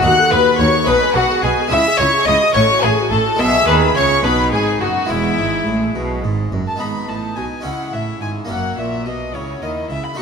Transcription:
0.00 double bass section D#2, cello section D#2, harpsichord A3 D#4 F#4, violin F#5, violin section F#5 F#6
0.04 harpsichord D#2, viola section F#4
0.18 viola section A4
0.31 cello section D#2, double bass section D#2, harpsichord D#2, viola section F#4, violin B4, violin section B4 B5
0.46 viola section A4
0.58 cello section D#2, double bass section D#2, harpsichord D#2, viola section F#4, violin C#5, violin section C#5 C#6
0.74 viola section A4
0.84 double bass section B1, cello section B2, harpsichord G#3 D#4 G#4, violin B4, violin section B4 B5, viola section B4
0.88 harpsichord B2
1.02 viola section G#4
1.14 double bass section B1, cello section B2, harpsichord B2, violin F#4, violin section F#4 F#5, viola section B4
1.30 viola section G#4
1.42 double bass section B1, cello section B2, harpsichord B2, violin G#4, violin section G#4 G#5, viola section B4
1.57 viola section G#4
1.68 double bass section C#2, cello section C#3, harpsichord G#3 C#4 G#4, viola section E4, violin E5, violin section E6
1.72 harpsichord C#3, violin section E5
1.85 viola section G#4
1.97 double bass section C#2, cello section C#3, harpsichord C#3, viola section E4, violin C#5, violin section C#5 C#6
2.13 viola section G#4
2.25 double bass section C#2, cello section C#3, harpsichord C#3, viola section E4, violin D#5, violin section D#5 D#6
2.40 viola section G#4
2.51 double bass section A1, harpsichord A3 C#4 F#4, viola section A4, violin C#5, violin section C#6
2.55 cello section A2, harpsichord A2, violin section C#5
2.69 viola section F#4
2.82 double bass section A1, cello section A2, harpsichord A2, violin G#4, violin section G#4 G#5, viola section A4
2.96 viola section F#4
3.10 double bass section A1, cello section A2, harpsichord A2, violin A4, violin section A4 A5, viola section A4
3.25 viola section F#4
3.35 double bass section B1, cello section B2, harpsichord G#3 B3 E4, viola section G#4, violin E5, violin section E6
3.40 harpsichord B2, violin section E5
3.67 double bass section D#2, cello section D#3, harpsichord D#3, violin B4, violin section B4 B5
3.95 double bass section C#2, cello section C#3, harpsichord C#3, violin C#5, violin section C#5 C#6
4.21 double bass section B1, cello section B2, harpsichord B2 B3 D#4, viola section D#4, violin section B4 B5, violin B4
4.52 double bass section G#1, cello section G#2, harpsichord G#2, violin G#4, violin section G#4 G#5
4.81 double bass section F#1, cello section F#2, harpsichord F#2, violin F#4, violin section F#4 F#5
5.05 double bass section E1, harpsichord G#3 B3 E4, violin E4, violin section E4
5.09 cello section E2, harpsichord E2, viola section G#3, violin section E5
5.38 double bass section G#1, cello section G#2, harpsichord G#2
5.67 double bass section A1, cello section A2, harpsichord A2
5.95 double bass section B1, cello section B2, harpsichord B2
6.23 double bass section G#1, cello section G#2, harpsichord G#2
6.52 double bass section F#1, cello section F#2, harpsichord F#2
6.66 violin section A5, violin A5
6.76 harpsichord G#3 B3 D#4
6.80 double bass section G#1, cello section G#2, harpsichord G#2, viola section D#4, violin section B4 B5, violin B5
7.08 double bass section A1, cello section A2, harpsichord A2, violin section A5, violin A5
7.36 double bass section B1, cello section B2, harpsichord B2, violin G#5, violin section G#5
7.61 harpsichord G#3 C#4 E4
7.65 double bass section C#2, cello section C#3, harpsichord C#3, viola section E4, violin section G#4 F#5, violin F#5
7.93 double bass section A1, cello section A2, harpsichord A2, violin section E5, violin E5
8.21 double bass section G#1, cello section G#2, harpsichord G#2, violin section G#5, violin G#5
8.45 harpsichord A#3 C#4 E4
8.49 double bass section F#1, cello section F#2, harpsichord F#2, viola section F#4, violin section A#4 F#5, violin F#5
8.77 double bass section A#1, cello section A#2, harpsichord A#2, violin section E5, violin E5
9.06 double bass section B1, cello section B2, harpsichord B2, violin section D#5, violin D#5
9.34 double bass section C#2, cello section C#3, harpsichord C#3, viola section E4, violin section F#4 C#5, violin C#5
9.62 double bass section D#2, cello section D#3, harpsichord D#3, violin D#5, violin section D#5
9.90 double bass section C#2, cello section C#3, harpsichord C#3, violin E5, violin section E5
10.04 violin section B5, violin B5
10.14 double bass section B1, harpsichord A3 D#4 F#4, violin C#6
10.18 cello section B2, harpsichord B2, viola section D#4, violin section C#6

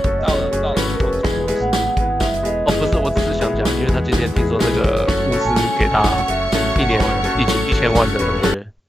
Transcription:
Already playing: tonewheel organ F#3 A3 C#4 A4, vibraphone C#5
0.04 fingered electric bass F#1, upright piano A3 C#4 F#4 A4, kick, closed hi-hat
0.18 vibraphone D#5
0.28 fingered electric bass E1, upright piano A3 C#4 F#4 A4, vibraphone C#5, kick, snare, closed hi-hat, tambourine
0.51 fingered electric bass F#1, upright piano A3 C#4 F#4 G#4, closed hi-hat
0.75 fingered electric bass G#1, upright piano A3 C#4 F#4 B4, snare, closed hi-hat, tambourine
0.88 snare
0.94 vibraphone A#4
0.99 fingered electric bass F1, upright piano A3 C#4 F#4 G#4, vibraphone B4, kick, closed hi-hat
1.12 closed hi-hat
1.23 fingered electric bass E1, tonewheel organ E3 G#3 B3 G#4, upright piano G#3 B3 E4 G#4, kick, snare, closed hi-hat, tambourine
1.47 upright piano G#3 B3 E4 G#4, closed hi-hat
1.60 fingered electric bass A1, vibraphone F#5
1.72 upright piano G#3 B3 E4 G#4, snare, closed hi-hat, tambourine
1.96 fingered electric bass G#1, upright piano G#3 B3 E4 B4, kick, closed hi-hat
2.20 fingered electric bass F#1, upright piano G#3 B3 E4 G#4, vibraphone E5, kick, snare, closed hi-hat, tambourine
2.34 closed hi-hat
2.43 fingered electric bass E1, upright piano G#3 B3 E4 G#4, vibraphone D#5, closed hi-hat
2.67 fingered electric bass F#1, upright piano G#3 B3 E4 G#4, snare, closed hi-hat, tambourine
2.81 snare
2.92 fingered electric bass F1, upright piano G#3 B3 E4 G#4, vibraphone E5, kick, closed hi-hat
3.05 closed hi-hat
3.15 fingered electric bass E1, upright piano G#3 B3 E4 G#4, tonewheel organ F#4, kick, snare, closed hi-hat, tambourine
3.40 upright piano G#3 B3 E4 G#4, closed hi-hat
3.53 fingered electric bass G#1
3.63 fingered electric bass B1, upright piano G#3 B3 E4 G#4, snare, closed hi-hat, tambourine
3.87 fingered electric bass E2, upright piano G#3 B3 E4 G#4, kick, closed hi-hat
4.12 fingered electric bass D#2, upright piano G#3 B3 E4 G#4, kick, snare, closed hi-hat, tambourine
4.26 closed hi-hat
4.36 fingered electric bass E2, upright piano G#3 B3 E4 G#4, kick, closed hi-hat
4.59 fingered electric bass B1, upright piano G#3 B3 E4 G#4, snare, closed hi-hat, tambourine
4.73 snare
4.83 fingered electric bass G1, upright piano G#3 B3 E4 G#4, vibraphone C#5, kick, closed hi-hat
4.96 closed hi-hat
5.07 fingered electric bass F#1, tonewheel organ F#3 A3 C#4 A4, upright piano A3 C#4 F#4 A4, string section C#5 C#6, kick, snare, closed hi-hat, tambourine
5.31 upright piano A3 C#4 F#4 A4, closed hi-hat
5.40 vibraphone A5
5.45 fingered electric bass A1, vibraphone G#5
5.56 upright piano A3 C#4 F#4 A4, snare, closed hi-hat, tambourine
5.80 fingered electric bass G#1, upright piano A3 C#4 F#4 A4, kick, closed hi-hat
5.93 fingered electric bass F#1
6.04 fingered electric bass E1, upright piano A3 C#4 F#4 A4, vibraphone F#5, kick, snare, closed hi-hat, tambourine
6.18 closed hi-hat
6.28 fingered electric bass F#1, upright piano A3 C#4 F#4 A4, vibraphone E5, closed hi-hat
6.52 fingered electric bass A1, upright piano A3 C#4 F#4 A4, snare, closed hi-hat, tambourine
6.76 fingered electric bass G1, upright piano A3 C#4 F#4 A4, vibraphone F#5, kick, closed hi-hat
7.00 fingered electric bass F#1, upright piano A3 C#4 F#4 B4, kick, snare, closed hi-hat, tambourine
7.24 upright piano A3 C#4 F#4 A4, closed hi-hat
7.35 fingered electric bass A1
7.47 upright piano A3 C#4 F#4 A4, snare, closed hi-hat, tambourine
7.71 fingered electric bass G#1, upright piano A3 C#4 F#4 A4, kick, closed hi-hat
7.95 fingered electric bass F#1, upright piano A3 C#4 F#4 A4, kick, snare, closed hi-hat, tambourine
8.08 closed hi-hat
8.19 fingered electric bass E1, upright piano A3 C#4 F#4 B4, closed hi-hat
8.42 fingered electric bass F#1, upright piano A3 C#4 F#4 A4, string section F#5 F#6, snare, closed hi-hat, tambourine

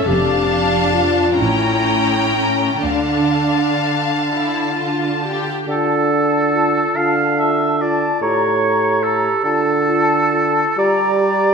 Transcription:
0.08 double bass section F1, cello section F2, viola section D4, clarinet G4, violin section F5 A5
0.94 clarinet F4
1.39 double bass section A1, cello section A2, viola section C#4, clarinet E4, violin section G5 A#5
2.35 clarinet C#4
2.84 double bass section D2, cello section D3, viola section D4, clarinet D4, violin section F5 A5
4.31 viola section E4
4.77 viola section F4
5.24 viola section G4
5.68 bassoon D3, clarinet F4, oboe A4, flute section A5
6.10 clarinet F4, flute section A5
6.54 clarinet F4, flute section A5
6.95 bassoon D3, clarinet F4, oboe F5, flute section A5
7.37 clarinet F4, oboe E5, flute section A5
7.80 clarinet F4, oboe D5, flute section A5
8.21 bassoon A2, clarinet G4, oboe C#5, flute section A#5
8.62 clarinet G4, flute section A#5
9.02 clarinet G4, oboe A4, flute section A#5
9.44 bassoon D3, clarinet F4, oboe A4, flute section A5
9.87 clarinet F4, flute section A5
10.33 clarinet F4, flute section A5
10.78 bassoon G3, clarinet G4, oboe D5, flute section A#5
11.20 clarinet G4, flute section A#5

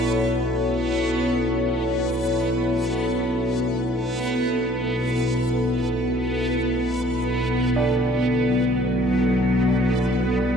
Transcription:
Already playing: synth drone B1 B2, synth texture B3 B4, ambient pad B3 E4 A4 C#5
7.75 synth drone B1 B2, synth texture B3 B4, church bells D4
8.42 cello F#3
10.35 cello G3

